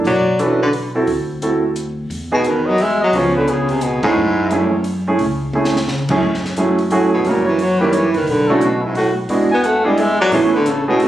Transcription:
0.04 B1 F#3 D5, kick, open hi-hat
0.39 E3 C#4 D4 F#4 A4 B4, closed hi-hat
0.62 D3 B4
0.73 open hi-hat
0.95 C4 E4 F#4 A4
1.07 D2, kick, open hi-hat
1.42 C4 E4 F#4 A4, closed hi-hat
1.76 closed hi-hat
2.10 E2, kick, open hi-hat
2.32 B2 B3 D#4 F#4 G#4
2.44 D#3 B4, closed hi-hat
2.66 F#3 D#5
2.78 E5, open hi-hat
2.83 G#3
3.01 F#3 D#5
3.13 C#2 B3 C#4 F4 G#4 C#5, kick, open hi-hat
3.18 F3
3.36 D3 B4
3.48 C#3 G#4, closed hi-hat
3.69 C3 G#4, open hi-hat
3.81 B2 G#4, closed hi-hat
4.02 G#2 A3 C#4 E4 G#4, muted upright bass stroke, kick, ride
4.16 F#2
4.51 A3 C#4 E4 G#4, closed hi-hat
4.84 open hi-hat
5.08 A3 C#4 E4 G#4
5.19 C#2, kick, open hi-hat
5.53 A3 C#4 E4 G#4, high tom
5.64 snare
5.76 snare
5.87 C#3, snare
6.09 F#2 A3 C#4 E4 G#4, kick, crash
6.22 F#2, kick
6.34 snare
6.45 snare
6.57 F#3 A3 C#4 E4 G#4, closed hi-hat
6.79 open hi-hat
6.91 A2 F#3 A3 C#4 E4 F#4 G#4, open hi-hat
7.11 B2 G#4
7.24 F#2 C#3 G3 A#3 C#4 E4 F#4 A#4, kick, open hi-hat
7.45 E3 C#5
7.59 F#3 C#5, open hi-hat
7.79 D#3 G3 A#3 C#4 E4 G4 B4
7.92 E3 C#5, closed hi-hat
8.12 C#2 B4, open hi-hat
8.17 D#3
8.27 B1 D3 B4, kick, open hi-hat
8.48 A3 C#4 D4 E4 F#4 A4
8.52 C#3
8.61 B2 F#4, closed hi-hat
8.81 E4
8.85 G#2
8.95 A2 F#4, open hi-hat
9.29 E2 G#3 B3 D4 E4 F#4, kick, open hi-hat
9.51 B3 G#5
9.63 A3 F#5, closed hi-hat
9.84 G3 G#3 B3 D4 E4 G#4 D5
9.98 G#3 E5, open hi-hat
10.19 F#3 D5
10.31 A1 E3 A3 B3 C#4 E4 G#4 C#5, kick, open hi-hat
10.52 D3 B4
10.66 C#3 A4, closed hi-hat
10.87 B2 A3 B3 C#4 E4 F#4 G#4
10.99 C#3 A4, open hi-hat

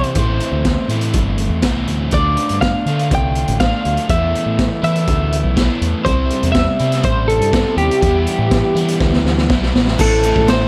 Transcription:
Already playing: C3 E3 G3 C4 E4 C5
0.04 closed hi-hat
0.15 A1 A2 E3 A3 C4 E4, kick, closed hi-hat
0.40 closed hi-hat
0.52 D2
0.65 kick, snare, closed hi-hat
0.88 A2 E3 A3 C4 E4, closed hi-hat
0.93 A2
1.01 closed hi-hat
1.13 G1, kick, closed hi-hat
1.38 closed hi-hat
1.49 E2
1.62 A2 E3 A3 C4 E4, kick, snare, closed hi-hat
1.87 D2, closed hi-hat
2.11 D2 D3 A3 D4 D5, kick, closed hi-hat
2.15 F4
2.37 closed hi-hat
2.49 G2, closed hi-hat
2.61 F5, kick, snare, closed hi-hat
2.86 D3 A3 D4 F4, closed hi-hat
2.90 D3
2.99 closed hi-hat
3.11 C2 G5, kick, closed hi-hat
3.35 closed hi-hat
3.48 A1, closed hi-hat
3.60 D3 A3 D4 F5, kick, snare, closed hi-hat
3.64 F4
3.85 D2, closed hi-hat
3.97 closed hi-hat
4.09 E2 E3 A3 B3 E4 E5, kick, closed hi-hat
4.35 closed hi-hat
4.46 A2
4.59 kick, snare, closed hi-hat
4.82 E3 A3 B3 E4 E5, closed hi-hat
4.95 closed hi-hat
5.07 D2, kick, closed hi-hat
5.32 closed hi-hat
5.44 B1
5.56 E3 A3 B3 E4, kick, snare, closed hi-hat
5.81 E2, closed hi-hat
6.04 C2 C3 G3 C4 E4 C5, kick, closed hi-hat
6.30 closed hi-hat
6.43 E2, closed hi-hat
6.52 E5, kick, snare, closed hi-hat
6.79 C3 G3 C4 E4, closed hi-hat
6.92 snare, closed hi-hat
7.03 A1 C5, kick, closed hi-hat
7.28 A4, closed hi-hat
7.40 G2, closed hi-hat
7.52 C3 G3 C4 E4, kick, snare, closed hi-hat
7.77 D#2 G4, closed hi-hat
7.91 closed hi-hat
8.02 E2 E3 G3 B3 E4, kick, closed hi-hat
8.27 closed hi-hat
8.38 A2
8.51 kick, snare, closed hi-hat
8.75 E3 G3 B3 E4, closed hi-hat
8.88 closed hi-hat
9.00 D2, kick, snare
9.13 snare
9.24 D2, snare
9.38 snare
9.49 B1 E3 G3 B3 E4, kick, snare
9.63 snare
9.74 A1, snare
9.88 snare
9.97 A1 A2 E3 A3 C4 E4 A4 C5 A5, kick, crash, shaker
10.23 A3 C4 E4, ride, shaker
10.36 A1, kick
10.47 E3 A3 C4 E4 C5 C6, snare, ride, shaker

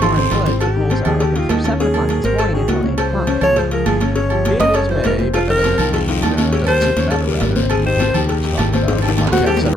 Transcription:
Already playing: G#1
0.02 D#3 D#4 F#4 C6, cowbell, low conga, low agogo, long guiro
0.16 C3 C4 C5, low conga, high timbale
0.31 G#1 D#3 D#4 F#4, cowbell, low conga, low timbale, low agogo, short guiro
0.46 C3 C4 C5, low conga, low timbale, short guiro
0.61 G4, cowbell, high conga, low agogo
0.76 D#3 D#4 G4, high conga
0.90 C3 C4 C5, cowbell, high conga, low timbale, low agogo
1.05 D#2 D#3 D#4 G4 G#4, high conga, low conga, low agogo
1.20 G4, cowbell, high conga, low agogo
1.35 D#3 D#4 F4 G4, cowbell, high conga
1.49 D#2 D#4, cowbell, high conga, low timbale, low agogo
1.64 C#3 C#4 C#5, cowbell, high conga, low agogo
1.80 C#3 C#4 G#4 C#5, cowbell, high conga
1.94 F#3 F#4 A#4, high conga, low agogo
2.09 cowbell, high conga, low timbale, low agogo
2.24 G#1 C3 C4 A#4 C5, cowbell, high conga
2.38 A4, cowbell, high conga, low agogo
2.53 D#3 D#4 F#4 G#4, high conga
2.68 C#2 F#4, cowbell, high conga, low timbale, low agogo
2.83 C#3 C#4 C#5, high conga
2.97 C5, cowbell, high conga, low agogo
3.12 F3 F4 G#4, high conga
3.27 C#3 C#4 C#5, cowbell, high conga, low timbale, low agogo
3.41 C#2 F3 F4 G#4 C#5, high conga, low conga, low agogo
3.56 C5, cowbell, high conga, low agogo
3.71 F3 F4 G#4 A#4, cowbell, high conga
3.86 G1 G#4, cowbell, high conga, low timbale, low agogo
4.00 C#3 C#4 C#5, cowbell, high conga, low agogo
4.16 C#3 C#4 C#5, cowbell
4.30 F3 F4 G4, high conga, low agogo
4.45 cowbell, high conga, low timbale, low agogo
4.60 F#1 C#3 C#4 C#5 D#5, cowbell, high conga, high timbale
4.74 C#5, cowbell, high conga, high timbale, low agogo
4.89 E3 E4 F#4 C5, high conga, low timbale
5.04 F1 A#4, cowbell, high conga, low timbale, low agogo
5.19 C3 C4 C5, high conga, low timbale
5.34 F4, cowbell, high conga, low agogo, long guiro
5.50 D#3 D#4 F4 A#4, high conga
5.63 C3 C4 C5, cowbell, high conga, low timbale, low agogo, short guiro
5.78 C2 D#3 D#4 F4, high conga, low conga, low agogo, short guiro
5.93 cowbell, high conga, low agogo, long guiro
6.08 D#3 D#4 F4, cowbell, high conga
6.23 D#2, cowbell, high conga, low timbale, low agogo, short guiro
6.37 C#3 C#4 C#5, cowbell, high conga, low agogo, short guiro
6.53 C#3 C#4 G4 C#5, cowbell, long guiro
6.67 G3 G4 A#4 C5, high conga, low agogo
6.82 cowbell, high conga, low timbale, low agogo, short guiro
6.97 D#2 C#3 C#4 C#5, cowbell, high conga, short guiro
7.11 cowbell, high conga, low agogo, long guiro
7.26 G3 G4 A#4, high conga
7.40 G#1, cowbell, high conga, low timbale, low agogo, short guiro
7.55 C3 C4 C5, high conga, short guiro
7.70 G#4, cowbell, high conga, low agogo, long guiro
7.85 D#3 D#4 G4 C5, high conga
7.99 C3 C4 C5, cowbell, high conga, low timbale, low agogo, short guiro
8.14 D#2 D#3 D#4 G4, high conga, low conga, low agogo, short guiro
8.29 cowbell, high conga, low agogo, long guiro
8.44 D#3 D#4 G4, cowbell, high conga
8.58 G#1, cowbell, high conga, low timbale, low agogo, short guiro
8.73 C3 C4 C5, cowbell, high conga, low agogo, short guiro
8.88 C3 C4 C5, cowbell, high bongo, high conga, long guiro
8.98 high bongo, low agogo
9.03 D#3 D#4 G4, high conga
9.08 high bongo
9.17 cowbell, high bongo, high conga, high timbale, low agogo, short guiro
9.27 high timbale
9.32 D#2 C3 C4 F#4 C5, cowbell, high conga, short guiro
9.38 low bongo
9.46 G4, cowbell, high conga, low timbale, low agogo, long guiro
9.56 low bongo, low timbale
9.62 D#3 A#3 D#4 G4
9.66 low timbale

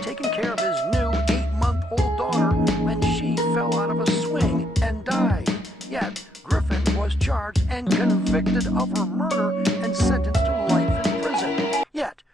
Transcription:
Already playing: C#5
0.07 closed hi-hat
0.23 D#5, closed hi-hat
0.43 snare
0.58 E5, closed hi-hat
0.77 closed hi-hat
0.93 C#2, kick, closed hi-hat
1.13 snare
1.28 snare, closed hi-hat
1.62 E2, kick, closed hi-hat
1.97 C#2 G#4, kick, closed hi-hat
2.29 E3 A#3
2.33 C#4, closed hi-hat
2.38 D#4
2.51 kick
2.67 G#1, snare, closed hi-hat
3.02 G#1 G#4, kick, closed hi-hat
3.37 A#4, closed hi-hat
3.72 closed hi-hat
4.06 snare, closed hi-hat
4.25 closed hi-hat
4.40 E3 A#3 C#4, kick, closed hi-hat
4.45 E4
4.76 C#2, kick, closed hi-hat
5.09 F#3 A#3 C#4, closed hi-hat
5.14 D#4
5.30 kick
5.46 snare, closed hi-hat
5.65 closed hi-hat
5.81 closed hi-hat
6.01 snare
6.16 closed hi-hat
6.35 closed hi-hat
6.51 C#2, kick, closed hi-hat
6.71 snare
6.86 snare, closed hi-hat
7.21 C#2, kick, closed hi-hat
7.56 C#2, kick, closed hi-hat
7.87 F#3 A#3
7.91 C#4, snare, closed hi-hat
7.96 D#4
8.10 closed hi-hat
8.26 G#1, closed hi-hat
8.46 snare
8.61 G#1, closed hi-hat
8.80 closed hi-hat
8.96 closed hi-hat
9.31 C#5, closed hi-hat
9.65 snare, closed hi-hat
9.84 closed hi-hat
9.98 C#2 F#3 A#3 C#4, kick, closed hi-hat
10.03 F#4
10.34 C#2 C#4 E4 A#4 E5, kick, closed hi-hat
10.67 E3 A#3 C#4, closed hi-hat
10.72 D#4
10.88 kick
11.04 snare, closed hi-hat
11.23 closed hi-hat
11.34 G#5
11.38 F#5, closed hi-hat
11.58 snare
11.73 G#5, closed hi-hat

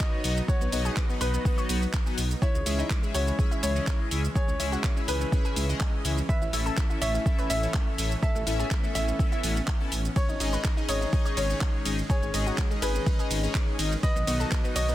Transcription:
Already playing: F#3 B3 D#4 F#4 B4 C#5 D#5
0.00 kick, clap, shaker
0.24 B1 B3 D#4 F#4 D#5, open hi-hat, shaker
0.37 shaker
0.48 F#4 C#5, kick, shaker
0.61 B1 B3, shaker
0.72 B1 B3 D#4 F#4 D#5, open hi-hat, shaker
0.85 G#4, shaker
0.97 B3, kick, clap, shaker
1.09 B3 D#4 F#4 D#5, shaker
1.21 B1 B4, open hi-hat, shaker
1.34 B3, shaker
1.45 B3 D#4 F#4 D#5, kick, shaker
1.58 C#5, shaker
1.69 B1 B3 D#4 F#4 F#5, open hi-hat, shaker
1.82 shaker
1.93 kick, clap, shaker
2.06 B3 D#4 F#4 G#5, shaker
2.18 B1, open hi-hat, shaker
2.31 shaker
2.42 E3 G#3 C#4 E4 C#5, kick, shaker
2.54 C#2 G#3, shaker
2.66 C#2 G#3 C#4 E4 G#4 E5, open hi-hat, shaker
2.79 D#4, shaker
2.90 kick, clap, shaker
3.03 G#3 C#4 E4 G#4 E5, shaker
3.14 C#2 F#4 C#5, open hi-hat, shaker
3.27 G#3, shaker
3.39 G#3 C#4 E4 G#4 E5, kick, shaker
3.51 E4, shaker
3.63 C#2 C#5, open hi-hat, shaker
3.75 C#4 E4 G#4 D#5, shaker
3.87 kick, clap, shaker
4.11 C#2 C#4 E4 G#4 E5, open hi-hat, shaker
4.24 shaker
4.35 G#4 C#5, kick, shaker
4.48 C#2 C#4, shaker
4.60 C#2 C#4 E4 G#4 E5, open hi-hat, shaker
4.72 F#4, shaker
4.84 C#4, kick, clap, shaker
4.96 C#4 E4 G#4 E5, shaker
5.08 C#2 G#4 B4, open hi-hat, shaker
5.21 C#4, shaker
5.32 C#4 E4 G#4 E5, kick, shaker
5.45 G#4, shaker
5.56 C#2, open hi-hat, shaker
5.69 C#4 E4 G#4 D#5, shaker
5.80 kick, clap, shaker
6.05 C#2 C#4 E4 G#4 E5, open hi-hat, shaker
6.18 shaker
6.29 A3 B4 E5, kick, shaker
6.42 A1 E4, shaker
6.53 A1 C#4 E4 A4 E5, open hi-hat, shaker
6.66 A4, shaker
6.77 E4, kick, clap, shaker
6.90 C#4 E4 A4 E5, shaker
7.02 A1 C#5 E5, open hi-hat, shaker
7.14 E4, shaker
7.26 C#4 E4 A4 E5, kick, shaker
7.39 B4, shaker
7.50 A1 E5, open hi-hat, shaker
7.63 C#4 E4 A4 C#5, shaker
7.74 kick, clap, shaker
7.98 A1 C#4 E4 A4 E5, open hi-hat, shaker
8.12 shaker
8.23 B3 A4 E5, kick, shaker
8.35 A1 A3, shaker
8.47 A1 A3 C#4 E4 A4 E5, open hi-hat, shaker
8.59 G#4, shaker
8.71 A3, kick, clap, shaker
8.84 A3 C#4 E4 A4 E5, shaker
8.95 A1 E4 E5, open hi-hat, shaker
9.08 A3, shaker
9.19 A3 C#4 E4 A4 E5, kick, shaker
9.32 E4, shaker
9.43 A1 C#4 E4 A4 F#5, open hi-hat, shaker
9.57 shaker
9.68 kick, clap, shaker
9.80 C#4 E4 A4 A5
9.92 A1, open hi-hat, shaker
10.05 shaker
10.16 D#3 G#3 C#5, kick, ride, shaker
10.29 G#1 D#4, shaker
10.40 G#1 C#4 D#4 G#4 D#5, open hi-hat, ride, shaker
10.53 B4, shaker
10.64 D#4, kick, clap, ride, shaker
10.77 C#4 D#4 G#4 D#5, shaker
10.89 G#1 C#5 D#5, open hi-hat, ride, shaker
11.01 D#4, shaker
11.13 C#4 D#4 G#4 D#5, kick, ride, shaker
11.26 C#5, shaker
11.37 G#1 C#5, open hi-hat, ride, shaker
11.50 C#4 D#4 G#4 C#5, shaker
11.61 kick, clap, ride, shaker
11.85 G#1 C#4 D#4 G#4 D#5, open hi-hat, ride, shaker
11.99 shaker
12.10 G#4 C#5, kick, ride, shaker
12.22 G#1 G#3, shaker
12.34 G#1 G#3 C#4 D#4 G#4 D#5, open hi-hat, ride, shaker
12.47 F#4, shaker
12.58 G#3, kick, clap, ride, shaker
12.71 G#3 C#4 D#4 G#4 D#5, shaker
12.82 G#1 G#4 B4, open hi-hat, ride, shaker
12.95 G#3, shaker
13.06 G#3 C#4 D#4 G#4 D#5, kick, ride, shaker
13.19 G#4, shaker
13.31 G#1, open hi-hat, ride, shaker
13.43 C#4 D#4 G#4 C#5, shaker
13.55 kick, clap, ride, shaker
13.79 G#1 C#4 D#4 G#4 D#5, open hi-hat, ride, shaker
13.92 shaker
14.03 F#3 B3 B4 D#5, kick, ride, shaker
14.16 B1 B3, shaker
14.27 B1 B3 D#4 F#4 D#5, open hi-hat, ride, shaker
14.40 A4, shaker
14.51 B3, kick, clap, ride, shaker
14.64 B3 D#4 F#4 D#5, shaker
14.76 B1 C#5 D#5, open hi-hat, ride, shaker
14.88 B3, shaker

